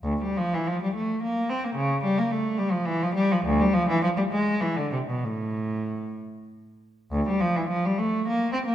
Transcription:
X:1
M:6/8
L:1/16
Q:3/8=69
K:F
V:1 name="Cello" clef=bass
D,, G, F, E, F, G, A,2 B,2 C B, | ^C,2 G, B, A,2 G, F, E, F, G, F, | [K:Am] D,, G, F, E, F, G, ^G,2 E, D, C, B,, | A,,6 z6 |
[K:Bblyd] D,, G, F, E, F, G, A,2 B,2 C B, |]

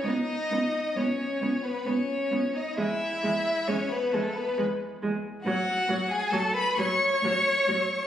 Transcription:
X:1
M:3/4
L:1/16
Q:1/4=66
K:E
V:1 name="Violin"
d4 c3 B c3 d | e4 c B A B z4 | f3 g a b c'6 |]
V:2 name="Violin"
D4 C3 B, C3 D | E4 C B, A, B, z4 | F3 G A B c6 |]
V:3 name="Viola" clef=bass
B,2 B,2 B,2 B,2 B,2 B,2 | G,2 G,2 G,2 G,2 G,2 G,2 | F,2 F,2 F,2 F,2 F,2 F,2 |]
V:4 name="Cello" clef=bass
C,,2 C,,2 C,,2 C,,2 C,,2 C,,2 | E,,2 E,,2 E,,2 E,,2 E,,2 E,,2 | A,,2 A,,2 A,,2 A,,2 A,,2 A,,2 |]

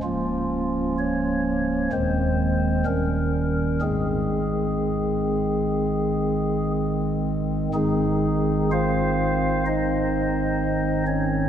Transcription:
X:1
M:4/4
L:1/8
Q:1/4=62
K:Ab
V:1 name="Pipe organ"
F2 d2 c2 B2 | A6 z2 | [A,EA]2 [Fcf]2 [Ece]3 [Dd] |]
V:2 name="Pipe organ" clef=bass
[D,,,D,,F,B,D]4 [E,,,E,,E,A,C]2 [E,,,E,,E,G,D]2 | [A,,,A,,E,A,C]8 | [A,,,A,,E,C]8 |]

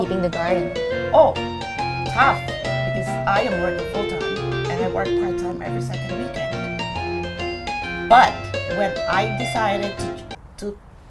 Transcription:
X:1
M:4/4
L:1/16
Q:"Swing" 1/4=139
K:Fm
V:1 name="Steel-string acoustic guitar"
z2 =e2 d2 =B2 c2 z2 _b2 g2 | a2 g2 f2 e2 =e6 d2 | c2 B2 =A2 G2 (3_A2 G2 A2 B2 F2- | F2 z4 =e2 d2 e2 g2 b2 |
a2 c2 f2 a2 g2 f2 =e2 d2 | c2 =e2 g2 f2 e2 c2 z3 g |]
V:2 name="Steel-string acoustic guitar"
[F,B,DFB]2 z2 [F,B,DFB]2 z2 [F,B,DFB]2 z2 [F,B,DFB]2 z2 | [F,CFA]2 z2 [F,CFA]2 z2 [C,G,B,=EG]2 z2 [C,G,B,EG]2 z2 | [F,CFA]2 z2 [F,CFA]2 z2 [F,CFA]2 z2 [F,CFA]2 z2 | [F,B,DFB]2 z2 [F,B,DFB]2 z2 [F,B,DFB]2 z2 [F,B,DFB]2 z2 |
[F,CFA]2 z2 [F,CFA]2 z2 [F,CFA]2 z2 [F,CFA]2 z2 | [F,CFA]2 z2 [F,CFA]2 z2 [F,CFA]2 z2 [F,CFA]2 z2 |]
V:3 name="Upright bass" clef=bass
B,,,8 F,,,8 | F,,,8 C,,8 | F,,4 D,,4 C,,4 =B,,,4 | B,,,4 C,,4 D,,4 B,,,4 |
F,,4 =E,,4 F,,4 G,,4 | A,,4 C,4 B,,4 A,,4 |]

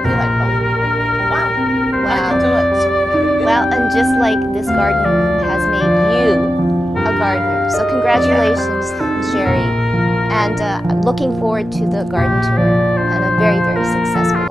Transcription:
X:1
M:6/8
L:1/16
Q:3/8=52
K:Bb
V:1 name="Oboe"
B8- B2 c2 | d6 g4- g z | f2 d2 c2 d4 z2 | B2 f2 e2 d2 c2 A2 |
B6 z6 | G2 d2 c4 B2 A F |]
V:2 name="Grand piano" clef=bass
B,,,2 G,2 D2 G,2 C2 G,2 | F,,2 G,2 E2 G,2 C2 G,2 | D,,2 F,2 D2 F,2 C2 F,2 | G,,2 G,2 [DA]2 F,,2 G,2 [EA]2 |
B,,,2 F,2 D2 F,2 B,2 F,2 | B,,,2 F,2 D2 F,2 B,2 F,2 |]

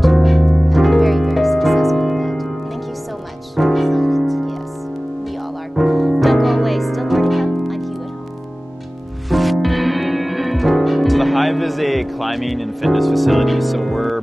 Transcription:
X:1
M:4/4
L:1/16
Q:"Swing 16ths" 1/4=68
K:Ebdor
V:1 name="Felt piano"
c4 B2 e6 z4 | z16 | z16 | z16 |]
V:2 name="Upright piano"
[E,CFG]3 [E,CF=GA]4 [E,CFA]6- [E,CFA] z2 | [E,DFGA]6- [E,DFGA] z3 [E,DFGB]2 [C,B,^D=E^G]4 | [F,CEA]6- [F,CEA] z3 [F,CEF]6 | [E,DFGA]6- [E,DFGA] z3 [E,DFGA]2 [C,B,^D=E^G]4 |]
V:3 name="Fingered electric bass" clef=bass
E,,6- E,, z8 z | z16 | z16 | z16 |]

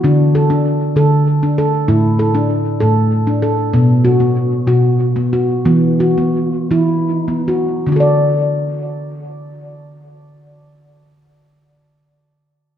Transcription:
X:1
M:6/8
L:1/16
Q:3/8=60
K:D
V:1 name="Handpan"
D2 A D2 z A2 z D A2 | E2 A D2 z A2 z D A2 | B,2 F B,2 z F2 z B, F2 | B,2 F B,2 z E2 z B, F2 |
z12 | z12 |]
V:2 name="Handpan" clef=bass
D,6 D,6 | A,,6 A,,6 | B,,6 B,,6 | E,6 E,6 |
[D,DFAd]12- | [D,DFAd]12 |]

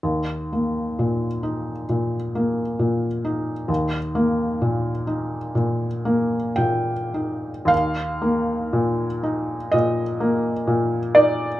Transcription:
X:1
M:4/4
L:1/8
Q:1/4=63
K:Eb
V:1 name="Felt piano"
z8 | z6 g2 | f4 e3 d |]
V:2 name="Felt piano" clef=bass
E,, B, B,, E B,, B, B,, E | E,, B, B,, E B,, B, B,, E | E,, B, B,, E B,, B, B,, E |]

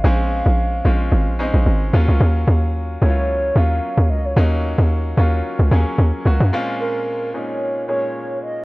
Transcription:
X:1
M:4/4
L:1/16
Q:"Swing 16ths" 1/4=111
K:Bbm
V:1 name="Soft synth lead"
f8- f3 z4 z | z6 d4 f4 e d- | d3 z12 z | z2 B4 d4 d4 e2 |]
V:2 name="Grand piano"
[A,CDA]4 z2 [A,CDF]4 [A,CDE]4 [G,B,DF]2- | [G,B,DF]4 z2 [G,B,D=EF]4 [G,B,DF]4 z2 | [G,B,DE]4 z2 [G,B,DF]4 [G,B,DA]4 [G,B,DG]2 | [B,,A,CDF]4 z2 [B,,A,B,DE]4 [B,,A,B,DA]4 z2 |]
V:3 name="Log drum bass" clef=bass
B,,,3 B,,,3 B,,,2 A,,, B,,,2 B,,, A,,,2 E,, D,, | E,,2 E,,4 D,,4 E,,2 z E,, D,,2 | E,,3 E,,3 E,,2 z D,, E,, z E,, z D,, G,, | z16 |]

